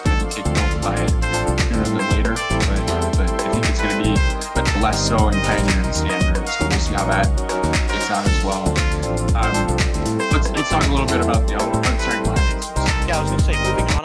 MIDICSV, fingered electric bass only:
0, 0, Header, 1, 2, 480
1, 0, Start_track
1, 0, Tempo, 512821
1, 52, Time_signature, 4, 2, 24, 8
1, 13090, End_track
2, 0, Start_track
2, 0, Title_t, "Fingered electric bass"
2, 0, Program_c, 0, 33
2, 52, Note_on_c, 0, 38, 98
2, 149, Note_off_c, 0, 38, 0
2, 425, Note_on_c, 0, 38, 91
2, 772, Note_off_c, 0, 38, 0
2, 772, Note_on_c, 0, 33, 100
2, 1327, Note_off_c, 0, 33, 0
2, 1385, Note_on_c, 0, 36, 99
2, 1553, Note_off_c, 0, 36, 0
2, 1625, Note_on_c, 0, 38, 86
2, 1703, Note_off_c, 0, 38, 0
2, 1732, Note_on_c, 0, 45, 84
2, 1829, Note_off_c, 0, 45, 0
2, 1972, Note_on_c, 0, 33, 101
2, 2069, Note_off_c, 0, 33, 0
2, 2344, Note_on_c, 0, 33, 93
2, 2692, Note_off_c, 0, 33, 0
2, 2692, Note_on_c, 0, 40, 103
2, 2874, Note_off_c, 0, 40, 0
2, 3304, Note_on_c, 0, 45, 89
2, 3383, Note_off_c, 0, 45, 0
2, 3784, Note_on_c, 0, 33, 100
2, 3863, Note_off_c, 0, 33, 0
2, 3892, Note_on_c, 0, 36, 103
2, 3989, Note_off_c, 0, 36, 0
2, 4265, Note_on_c, 0, 36, 90
2, 4612, Note_off_c, 0, 36, 0
2, 4612, Note_on_c, 0, 31, 104
2, 5168, Note_off_c, 0, 31, 0
2, 5225, Note_on_c, 0, 34, 102
2, 5393, Note_off_c, 0, 34, 0
2, 5464, Note_on_c, 0, 36, 86
2, 5543, Note_off_c, 0, 36, 0
2, 5572, Note_on_c, 0, 39, 83
2, 5669, Note_off_c, 0, 39, 0
2, 5812, Note_on_c, 0, 39, 101
2, 5909, Note_off_c, 0, 39, 0
2, 6184, Note_on_c, 0, 39, 92
2, 6532, Note_off_c, 0, 39, 0
2, 6532, Note_on_c, 0, 34, 101
2, 6772, Note_off_c, 0, 34, 0
2, 6772, Note_on_c, 0, 37, 77
2, 6869, Note_off_c, 0, 37, 0
2, 7145, Note_on_c, 0, 39, 81
2, 7223, Note_off_c, 0, 39, 0
2, 7732, Note_on_c, 0, 38, 98
2, 7829, Note_off_c, 0, 38, 0
2, 8105, Note_on_c, 0, 38, 89
2, 8452, Note_off_c, 0, 38, 0
2, 8452, Note_on_c, 0, 33, 100
2, 9008, Note_off_c, 0, 33, 0
2, 9065, Note_on_c, 0, 36, 100
2, 9234, Note_off_c, 0, 36, 0
2, 9305, Note_on_c, 0, 38, 88
2, 9383, Note_off_c, 0, 38, 0
2, 9412, Note_on_c, 0, 45, 85
2, 9509, Note_off_c, 0, 45, 0
2, 9652, Note_on_c, 0, 33, 99
2, 9749, Note_off_c, 0, 33, 0
2, 10025, Note_on_c, 0, 33, 93
2, 10372, Note_off_c, 0, 33, 0
2, 10372, Note_on_c, 0, 40, 103
2, 10554, Note_off_c, 0, 40, 0
2, 10984, Note_on_c, 0, 45, 87
2, 11063, Note_off_c, 0, 45, 0
2, 11464, Note_on_c, 0, 33, 103
2, 11543, Note_off_c, 0, 33, 0
2, 11572, Note_on_c, 0, 36, 101
2, 11669, Note_off_c, 0, 36, 0
2, 11944, Note_on_c, 0, 36, 93
2, 12292, Note_off_c, 0, 36, 0
2, 12292, Note_on_c, 0, 31, 101
2, 12847, Note_off_c, 0, 31, 0
2, 12904, Note_on_c, 0, 34, 102
2, 13073, Note_off_c, 0, 34, 0
2, 13090, End_track
0, 0, End_of_file